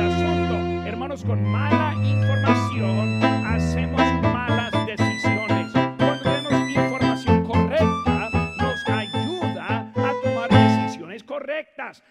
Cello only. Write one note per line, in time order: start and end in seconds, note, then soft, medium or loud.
0.00 0.95 F2 medium
1.20 1.83 G#2 medium
1.96 2.59 G#2 medium
2.71 3.34 A2 medium
3.46 4.10 E2 loud
4.22 4.30 A2 loud
4.48 4.56 A2 loud
4.73 4.81 A2 medium
4.98 5.06 A2 medium
5.24 5.32 A2 medium
5.49 5.57 A2 medium
5.74 5.82 C3 loud
6.00 6.08 C3 loud
6.25 6.33 C3 loud
6.50 6.58 C3 loud
6.75 6.83 C3 loud
7.01 7.09 C3 loud
7.27 7.35 F2 loud
7.53 7.61 F2 loud
7.79 7.87 F2 medium
8.06 8.14 E2 medium
8.33 8.41 E2 medium
8.60 8.68 E2 medium
8.88 8.96 A2 medium
9.15 9.23 A2 medium
9.42 9.50 A2 medium
9.69 9.77 A2 medium
9.96 10.04 A2 medium
10.24 10.32 A2 medium
10.50 10.80 A2 loud